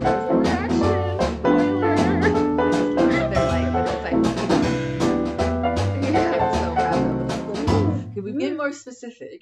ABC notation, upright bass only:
X:1
M:4/4
L:1/8
Q:"Swing" 1/4=158
K:Ddor
V:1 name="Upright bass" clef=bass
D,,2 E,,2 ^F,,2 D,,2 | G,,2 F,,2 E,,2 D,,2 | C,,2 E,,2 D,,2 B,,,2 | C,,2 D,,2 E,,2 G,,2 |
D,,2 _E,,2 C,,2 D,,2 | G,,, z6 z |]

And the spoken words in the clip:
resurrection. Spoiler. I just love that they're like, the disciples keep asking, What does it mean a little while? Yeah. They're so wrapped up. What is a little while? Mm-hmm. Can we get more specific?